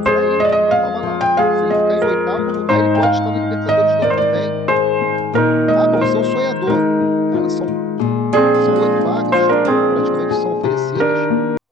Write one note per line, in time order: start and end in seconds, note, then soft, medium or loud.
0.00 0.38 G#3 soft
0.00 0.71 C4 soft
0.05 2.69 F2 medium
0.05 1.34 G#4 medium
0.05 0.39 C5 medium
0.38 1.37 G#3 soft
0.38 0.46 D#5 medium
0.45 0.52 D5 medium
0.52 0.72 D#5 medium
0.71 1.69 C4 soft
0.71 1.22 F5 medium
1.03 2.65 F3 soft
1.21 1.38 G5 medium
1.37 2.37 G#3 soft
1.37 2.66 G#4 medium
1.37 1.71 F5 medium
1.70 3.01 C4 soft
1.70 2.04 D#5 medium
2.02 2.48 A#4 medium
2.37 3.02 G#3 soft
2.69 5.31 G#2 medium
2.69 3.98 D#4 medium
2.69 2.96 C5 medium
2.95 3.02 G5 medium
3.03 4.01 C4 soft
3.03 3.71 F5 medium
3.36 4.34 D#4 soft
3.68 6.32 D#3 soft
3.68 3.99 D#5 medium
4.02 5.00 C4 soft
4.02 5.32 A#4 soft
4.02 4.09 D5 medium
4.10 4.17 C5 medium
4.18 4.70 D5 medium
4.35 5.31 D#4 soft
4.68 5.36 G#4 medium
4.68 5.14 C5 medium
5.01 5.30 C4 soft
5.33 6.33 A#2 medium
5.33 5.69 A#4 medium
5.38 6.65 D#4 medium
5.68 6.66 G#3 soft
5.68 5.92 D#5 medium
5.93 6.00 A#4 soft
6.01 7.00 D#4 soft
6.01 6.69 C5 medium
6.33 8.00 D#3 soft
6.67 7.66 G#3 soft
6.67 7.97 D#4 soft
6.67 7.63 A#4 soft
7.01 7.96 D#4 soft
7.34 8.00 F4 medium
7.68 8.65 G#3 soft
7.99 10.63 A#2 medium
7.99 10.29 G#4 medium
8.32 10.60 F3 medium
8.32 10.60 D4 medium
8.32 8.95 G#4 medium
8.36 8.97 C4 medium
8.54 10.79 F4 soft
8.67 9.30 G#3 medium
8.76 10.98 G#4 soft
8.99 9.64 D4 soft
9.32 10.64 G#3 soft
9.32 9.49 F4 medium
9.32 9.48 C5 medium
9.49 9.65 D4 medium
9.49 9.66 A#4 medium
9.65 10.93 C4 soft
9.65 10.29 C4 soft
9.65 9.97 D4 soft
9.65 10.28 G#4 medium
9.98 10.60 D4 soft
10.31 10.60 G#4 medium
10.63 10.97 C3 medium
10.63 11.57 G4 medium
10.95 11.57 D#3 medium
11.00 11.57 D4 soft
11.00 11.57 A#4 medium
11.30 11.57 A#3 medium